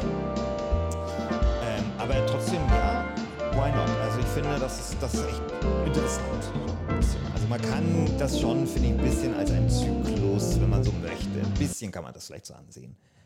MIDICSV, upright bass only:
0, 0, Header, 1, 3, 480
1, 0, Start_track
1, 0, Tempo, 349854
1, 18, Time_signature, 4, 2, 24, 8
1, 16095, End_track
2, 0, Start_track
2, 0, Title_t, "Upright bass"
2, 0, Program_c, 0, 32
2, 10, Note_on_c, 0, 36, 77
2, 738, Note_off_c, 0, 36, 0
2, 788, Note_on_c, 0, 37, 63
2, 961, Note_off_c, 0, 37, 0
2, 981, Note_on_c, 0, 40, 79
2, 1894, Note_off_c, 0, 40, 0
2, 1952, Note_on_c, 0, 38, 78
2, 2394, Note_off_c, 0, 38, 0
2, 2427, Note_on_c, 0, 36, 76
2, 2872, Note_off_c, 0, 36, 0
2, 2909, Note_on_c, 0, 45, 80
2, 3502, Note_off_c, 0, 45, 0
2, 3557, Note_on_c, 0, 41, 60
2, 3699, Note_off_c, 0, 41, 0
2, 3708, Note_on_c, 0, 37, 65
2, 3855, Note_off_c, 0, 37, 0
2, 3875, Note_on_c, 0, 38, 82
2, 4783, Note_off_c, 0, 38, 0
2, 4829, Note_on_c, 0, 33, 89
2, 5740, Note_off_c, 0, 33, 0
2, 5789, Note_on_c, 0, 31, 81
2, 6700, Note_off_c, 0, 31, 0
2, 6746, Note_on_c, 0, 38, 86
2, 7470, Note_off_c, 0, 38, 0
2, 7709, Note_on_c, 0, 36, 78
2, 8620, Note_off_c, 0, 36, 0
2, 8669, Note_on_c, 0, 31, 80
2, 9392, Note_off_c, 0, 31, 0
2, 9448, Note_on_c, 0, 35, 63
2, 9616, Note_off_c, 0, 35, 0
2, 9626, Note_on_c, 0, 36, 77
2, 10089, Note_off_c, 0, 36, 0
2, 10097, Note_on_c, 0, 45, 89
2, 10567, Note_off_c, 0, 45, 0
2, 10587, Note_on_c, 0, 43, 77
2, 11052, Note_off_c, 0, 43, 0
2, 11061, Note_on_c, 0, 36, 83
2, 11529, Note_off_c, 0, 36, 0
2, 11545, Note_on_c, 0, 40, 75
2, 12010, Note_off_c, 0, 40, 0
2, 12023, Note_on_c, 0, 36, 89
2, 12489, Note_off_c, 0, 36, 0
2, 12504, Note_on_c, 0, 38, 86
2, 12969, Note_off_c, 0, 38, 0
2, 12984, Note_on_c, 0, 34, 82
2, 13448, Note_off_c, 0, 34, 0
2, 13463, Note_on_c, 0, 36, 76
2, 13927, Note_off_c, 0, 36, 0
2, 13943, Note_on_c, 0, 33, 91
2, 14407, Note_off_c, 0, 33, 0
2, 14420, Note_on_c, 0, 34, 80
2, 14880, Note_off_c, 0, 34, 0
2, 14888, Note_on_c, 0, 38, 78
2, 15358, Note_off_c, 0, 38, 0
2, 15367, Note_on_c, 0, 43, 79
2, 15837, Note_off_c, 0, 43, 0
2, 15856, Note_on_c, 0, 41, 89
2, 16095, Note_off_c, 0, 41, 0
2, 16095, End_track
3, 0, Start_track
3, 0, Title_t, "Muted upright bass strokes"
3, 7526, Note_on_c, 9, 29, 36
3, 7663, Note_off_c, 9, 29, 0
3, 16095, End_track
0, 0, End_of_file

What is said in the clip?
Ja. Ähm, aber trotzdem, ja, why not? Also ich finde, das ist, das ist echt interessant, so ein bisschen. Also man kann das schon, finde ich, ein bisschen als ein Zyklus, wenn man so möchte. Ein bisschen kann man das vielleicht so ansehen.